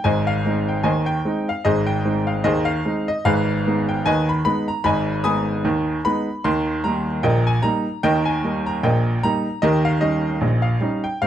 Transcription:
0.04 0.39 G#1 medium
0.04 0.39 G#2 medium
0.04 0.26 C5 medium
0.04 0.26 D#5 medium
0.04 0.27 G#5 medium
0.27 0.68 F5 medium
0.45 0.67 G#3 soft
0.45 0.68 C4 medium
0.45 0.68 D#4 medium
0.68 0.86 G5 medium
0.83 1.18 D#2 medium
0.83 1.19 D#3 medium
0.83 1.06 C5 medium
0.83 1.06 D#5 medium
0.83 1.07 G#5 medium
1.06 1.47 G5 medium
1.25 1.47 G#3 medium
1.25 1.47 C4 medium
1.25 1.48 D#4 medium
1.49 1.66 F5 medium
1.65 1.99 G#1 medium
1.65 1.99 G#2 medium
1.65 1.86 G#4 medium
1.65 1.87 C5 medium
1.65 1.87 D#5 loud
1.87 2.27 G5 loud
2.05 2.27 G#3 soft
2.05 2.27 C4 medium
2.05 2.27 D#4 medium
2.27 2.45 F5 medium
2.44 2.79 D#2 medium
2.44 2.79 D#3 medium
2.44 2.66 G#4 medium
2.44 2.66 C5 medium
2.44 2.67 D#5 loud
2.65 3.06 F5 loud
2.85 3.07 G#3 medium
2.85 3.07 C4 medium
2.85 3.08 D#4 medium
3.08 3.26 D#5 medium
3.25 3.59 G#1 medium
3.25 3.59 G#2 loud
3.25 3.84 G#4 medium
3.25 3.83 B4 medium
3.25 3.87 F5 loud
3.67 3.88 G#3 soft
3.67 3.88 B3 medium
3.67 3.88 D#4 medium
3.89 4.06 G5 medium
4.06 4.39 D#2 medium
4.06 4.39 D#3 medium
4.06 4.27 B4 medium
4.06 4.27 D#5 medium
4.06 4.27 G#5 loud
4.29 4.43 B5 medium
4.45 4.67 G#3 medium
4.45 4.68 B3 medium
4.45 4.68 D#4 medium
4.45 4.67 B5 loud
4.68 4.85 A#5 medium
4.84 5.19 G#1 medium
4.84 5.18 G#2 medium
4.84 5.22 D#5 medium
4.84 5.22 G#5 medium
4.84 5.23 B5 loud
5.24 5.46 G#3 medium
5.24 5.47 B3 medium
5.24 5.47 D#4 medium
5.24 6.00 G#5 medium
5.24 6.00 B5 medium
5.24 6.04 D#6 loud
5.65 5.98 D#2 medium
5.65 5.98 D#3 medium
6.05 6.27 G#3 medium
6.05 6.27 B3 medium
6.05 6.27 D#4 medium
6.05 6.44 B5 loud
6.44 6.78 D#2 medium
6.44 6.78 D#3 loud
6.44 6.84 C6 loud
6.84 7.06 G3 medium
6.84 7.07 A#3 medium
6.84 7.07 D#4 medium
6.84 7.24 A#5 loud
7.23 7.57 A#1 medium
7.23 7.57 A#2 medium
7.23 7.45 A#4 medium
7.23 7.45 D#5 medium
7.23 7.46 G5 loud
7.47 7.64 G#5 medium
7.62 7.85 G3 medium
7.62 7.85 A#3 medium
7.62 7.86 D#4 medium
7.62 8.03 A#5 loud
8.03 8.38 D#2 medium
8.03 8.37 D#3 loud
8.03 8.25 A#4 medium
8.03 8.24 D#5 medium
8.03 8.25 G5 loud
8.25 8.65 G#5 medium
8.44 8.66 G3 medium
8.44 8.66 A#3 medium
8.44 8.66 D#4 medium
8.66 8.84 A#5 medium
8.83 9.17 A#1 medium
8.83 9.17 A#2 medium
8.83 9.21 A#4 medium
8.83 9.21 D#5 medium
8.83 9.23 G5 medium
9.23 9.46 G3 medium
9.23 9.46 A#3 medium
9.23 9.46 D#4 medium
9.23 9.63 A#5 loud
9.62 9.97 D#2 medium
9.62 9.97 D#3 loud
9.62 9.84 G4 medium
9.62 9.84 A#4 medium
9.62 9.85 D#5 loud
9.85 10.03 F5 medium
10.01 10.24 G3 soft
10.01 10.24 C#4 medium
10.01 10.24 D#4 medium
10.01 10.64 D#5 medium
10.41 10.76 A#1 medium
10.41 10.76 A#2 medium
10.62 11.04 F5 medium
10.80 11.03 G3 medium
10.80 11.04 C#4 medium
10.80 11.04 D#4 medium
11.04 11.22 G5 medium
11.22 11.27 G#2 medium
11.22 11.27 C4 medium
11.22 11.27 F5 medium

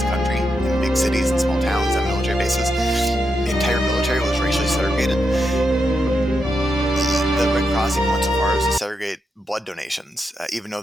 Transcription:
0.00 0.54 C2 soft
0.00 0.55 C2 medium
0.00 0.60 F3 medium
0.00 3.51 F3 medium
0.00 0.57 G#3 medium
0.00 0.54 A#3 medium
0.00 0.02 D4 soft
0.00 0.32 D4 soft
0.00 0.39 F4 soft
0.00 0.21 G#4 soft
0.00 0.59 G#4 medium
0.00 0.58 G#5 medium
0.21 0.51 G#4 soft
0.39 0.58 F4 soft
0.57 2.00 C2 medium
0.57 6.40 C2 medium
0.57 1.32 G3 medium
0.57 1.70 C4 medium
0.57 3.47 D4 medium
0.57 3.51 A#4 medium
0.57 1.67 C5 medium
0.75 1.05 D4 soft
0.93 1.23 A#4 soft
1.12 1.72 F4 soft
1.31 1.69 F3 medium
1.49 1.79 D4 soft
1.68 2.07 D3 medium
1.68 2.07 G4 medium
1.68 1.98 A#4 soft
1.68 2.06 G5 medium
1.86 2.16 F4 soft
2.05 3.47 C2 soft
2.05 2.79 F3 medium
2.05 3.51 F4 medium
2.05 3.52 F5 medium
2.24 2.53 D4 soft
2.42 2.71 A#4 soft
2.60 3.18 F4 soft
2.77 3.16 A#3 medium
2.96 3.25 D4 soft
3.15 3.50 G#3 medium
3.15 3.44 A#4 medium
3.33 3.51 F4 soft
3.49 4.94 C2 medium
3.49 8.78 D#3 medium
3.49 4.25 G3 medium
3.49 6.43 C4 medium
3.49 4.25 D#4 medium
3.49 6.43 C5 medium
3.49 4.22 D#5 medium
3.70 3.98 D#4 soft
3.88 4.17 C5 soft
4.07 4.65 G4 medium
4.23 4.98 F3 medium
4.23 4.99 D4 medium
4.23 4.98 D5 medium
4.43 4.72 D#3 soft
4.62 4.91 C5 soft
4.80 5.09 G4 soft
4.97 5.27 G2 soft
4.97 5.34 D#3 medium
4.97 6.47 C4 medium
4.97 6.44 C5 medium
5.16 5.45 D#4 soft
5.33 5.72 F3 medium
5.33 5.64 C5 medium
5.53 6.11 G4 soft
5.70 6.08 D#3 medium
5.91 6.19 D#4 soft
6.07 6.44 G#3 medium
6.07 6.37 C5 soft
6.28 6.45 G4 medium
6.43 8.78 C2 medium
6.43 7.92 C2 medium
6.43 7.96 G3 medium
6.43 8.78 D4 medium
6.43 7.96 D4 loud
6.43 8.78 A#4 medium
6.43 7.92 D5 medium
6.63 6.92 D4 soft
6.82 7.11 A#4 soft
7.02 7.62 G4 medium
7.39 7.69 D4 soft
7.59 7.89 A#4 soft
7.78 8.08 G4 medium
7.95 8.78 C2 soft
7.95 8.35 F3 medium
7.95 8.78 A#4 loud
7.95 8.78 A#5 medium
8.16 8.45 D4 soft
8.34 8.78 G3 medium
8.34 8.64 A#4 medium
8.52 8.78 G4 soft

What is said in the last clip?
the country in big cities and small towns on military bases. The entire military was racially segregated the Red Cross even went so far as to segregate blood donations, uh, even though